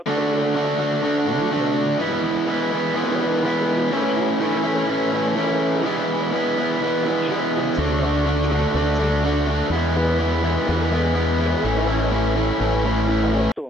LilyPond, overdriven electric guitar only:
\new Staff \with { instrumentName = "Overdriven electric guitar" } { \time 4/4 \key d \lydian \tempo 4 = 124 <d a d' fis'>4 <d a d' fis'>8 <a d' fis'>8 <d a d' fis'>8 <a d' fis'>8 <d a d' fis'>4 | <e gis b e'>4 <e gis b e'>8 <gis b e'>8 <e gis b e'>8 <gis b e'>8 <e gis b e'>4 | <a, e a cis' e'>4 <e a cis' e'>8 <a cis' e'>8 <a, e a cis' e'>8 <a cis' e'>8 <e a cis' e'>4 | <e gis b e'>4 <e gis b e'>8 <gis b e'>8 <e gis b e'>8 <gis b e'>8 <e gis b e'>4 |
<d a d' fis'>8 <d a d' fis'>8 <d a d' fis'>8 <d a d' fis'>8 <d a d' fis'>8 <d a d' fis'>8 <d a d' fis'>8 <d a d' fis'>8 | <e gis b e'>8 <e gis b e'>8 <e gis b e'>8 <e gis b e'>8 <e gis b e'>8 <e gis b e'>8 <e gis b e'>8 <e gis b e'>8 | <a, e a cis' e'>8 <a, e a cis' e'>8 <a, e a cis' e'>8 <a, e a cis' e'>8 <a, e a cis' e'>8 <a, e a cis' e'>8 <a, e a cis' e'>8 <a, e a cis' e'>8 | }